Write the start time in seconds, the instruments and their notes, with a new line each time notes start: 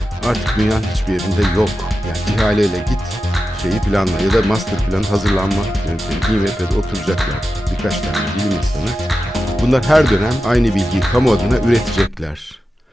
Already playing: analog synth pad F4 D#5 G5
0.11 analog synth bass F1, acid bass F2, closed hi-hat
0.23 acid bass F2, snare, open hi-hat, tambourine
0.35 acid bass F2, snare, closed hi-hat, tambourine
0.47 analog synth bass C2, acid bass C3, kick, clap, closed hi-hat, tambourine
0.59 acid bass F3, snare
0.71 acid bass D#2, open hi-hat, tambourine
0.83 acid bass F2, snare, closed hi-hat, tambourine
0.95 analog synth bass F1, acid bass F1, analog synth pad G#5, kick, closed hi-hat, tambourine
1.07 acid bass F2, closed hi-hat
1.19 acid bass F3, open hi-hat, tambourine
1.31 analog synth bass F2, acid bass F2, closed hi-hat, tambourine
1.43 acid bass C3, kick, clap, closed hi-hat, tambourine
1.55 acid bass F2, closed hi-hat
1.67 analog synth bass F1, acid bass F2, snare, open hi-hat, tambourine
1.79 acid bass F1, closed hi-hat, tambourine
1.91 acid bass F2, kick, snare, closed hi-hat, tambourine
2.03 analog synth bass F1, acid bass F3, closed hi-hat
2.15 acid bass F2, open hi-hat, tambourine
2.27 acid bass C3, snare, closed hi-hat, tambourine
2.39 analog synth bass F2, acid bass F2, kick, clap, closed hi-hat, tambourine
2.51 acid bass F2
2.63 acid bass F1, open hi-hat, tambourine
2.75 acid bass F2, closed hi-hat, tambourine
2.87 analog synth bass F1, acid bass F3, kick, closed hi-hat, tambourine
2.99 acid bass F2, closed hi-hat
3.11 acid bass C3, open hi-hat, tambourine
3.23 analog synth bass F2, acid bass F2, closed hi-hat, tambourine
3.35 acid bass F2, kick, clap, closed hi-hat, tambourine
3.47 acid bass F1, closed hi-hat
3.59 analog synth bass F1, acid bass F2, open hi-hat, tambourine
3.71 acid bass F3, closed hi-hat, tambourine
3.83 acid bass F2, kick, closed hi-hat, tambourine
3.95 analog synth bass F1, acid bass C3, closed hi-hat
4.07 acid bass F2, snare, open hi-hat, tambourine
4.19 acid bass F2, snare, closed hi-hat, tambourine
4.31 acid bass F1, analog synth bass F2, kick, clap, closed hi-hat, tambourine
4.43 acid bass F2, snare
4.55 acid bass F3, open hi-hat, tambourine
4.67 acid bass F2, snare, closed hi-hat, tambourine
4.79 analog synth bass F1, acid bass C3, analog synth pad F5, kick, closed hi-hat, tambourine
4.91 acid bass F2, closed hi-hat
5.03 acid bass F2, open hi-hat, tambourine
5.15 acid bass F1, analog synth bass F2, closed hi-hat, tambourine
5.27 acid bass F2, kick, clap, closed hi-hat, tambourine
5.39 acid bass F3, closed hi-hat
5.51 analog synth bass F1, acid bass F2, snare, open hi-hat, tambourine
5.63 acid bass C3, closed hi-hat, tambourine
5.75 acid bass F2, kick, snare, closed hi-hat, tambourine
5.87 analog synth bass F1, acid bass F2, closed hi-hat
5.99 acid bass F1, open hi-hat, tambourine
6.11 acid bass F2, snare, closed hi-hat, tambourine
6.23 analog synth bass F2, acid bass F3, kick, clap, closed hi-hat, tambourine
6.35 acid bass F2
6.47 acid bass C3, open hi-hat, tambourine
6.59 acid bass F2, closed hi-hat, tambourine
6.71 analog synth bass F1, acid bass F2, kick, closed hi-hat, tambourine
6.83 acid bass F1, closed hi-hat
6.95 acid bass F2, open hi-hat, tambourine
7.07 analog synth bass F2, acid bass F3, closed hi-hat, tambourine
7.19 acid bass F2, kick, clap, closed hi-hat, tambourine
7.31 acid bass C3, closed hi-hat
7.43 analog synth bass F1, acid bass F2, kick, open hi-hat, tambourine
7.55 acid bass F2, closed hi-hat, tambourine
7.67 acid bass F1, kick, closed hi-hat, tambourine
7.79 analog synth bass F1, acid bass F2, snare, closed hi-hat
7.91 acid bass F3, snare, open hi-hat, tambourine
8.03 acid bass D#2, snare, closed hi-hat, tambourine
8.15 acid bass G#3, clap, closed hi-hat, tambourine
8.27 acid bass F2, snare, closed hi-hat
8.39 acid bass F3, open hi-hat, tambourine
8.51 acid bass F1, snare, closed hi-hat, tambourine
8.63 analog synth bass F1, acid bass F2, analog synth pad G#5, kick, closed hi-hat, tambourine, crash
8.75 acid bass F1, closed hi-hat
8.87 acid bass F2, open hi-hat, tambourine
8.99 analog synth bass F2, acid bass F3, closed hi-hat, tambourine
9.11 acid bass F2, kick, clap, closed hi-hat, tambourine
9.23 acid bass C3, closed hi-hat
9.35 analog synth bass F1, acid bass F2, synth stab G#3 C4 D#4 F4, snare, open hi-hat, tambourine
9.47 acid bass F2, synth stab G#3 C4 D#4 F4, closed hi-hat, tambourine
9.59 acid bass F1, kick, snare, closed hi-hat, tambourine
9.71 analog synth bass F1, acid bass F2, closed hi-hat
9.83 acid bass F3, open hi-hat, tambourine
9.95 acid bass F2, snare, closed hi-hat, tambourine
10.07 analog synth bass F2, acid bass C3, kick, clap, closed hi-hat, tambourine
10.19 acid bass F2
10.31 acid bass F2, open hi-hat, tambourine
10.43 acid bass F1, closed hi-hat, tambourine
10.55 analog synth bass F1, acid bass F2, kick, closed hi-hat, tambourine
10.67 acid bass F3, closed hi-hat
10.79 acid bass F2, open hi-hat, tambourine
10.91 analog synth bass F2, acid bass C3, closed hi-hat, tambourine
11.03 acid bass F2, kick, clap, closed hi-hat, tambourine
11.15 acid bass F2, closed hi-hat
11.27 analog synth bass F1, acid bass F1, synth stab G#3 C4 D#4 F4, open hi-hat, tambourine
11.39 acid bass F2, synth stab G#3 C4 D#4 F4, closed hi-hat, tambourine
11.51 acid bass F3, kick, closed hi-hat, tambourine
11.63 analog synth bass F1, acid bass F2, closed hi-hat
11.75 acid bass C3, snare, open hi-hat, tambourine
11.87 acid bass F2, snare, closed hi-hat, tambourine
11.99 acid bass F2, analog synth bass F2, kick, clap, closed hi-hat, tambourine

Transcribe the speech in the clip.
artık dünyanın hiçbir yerinde yok. Yani ihaleyle git şeyi planla ya da master plan hazırlanma yöntemi İMP'de oturacaklar birkaç tane bilim insanı. Bunlar her dönem aynı bilgiyi kamu adına üretecekler.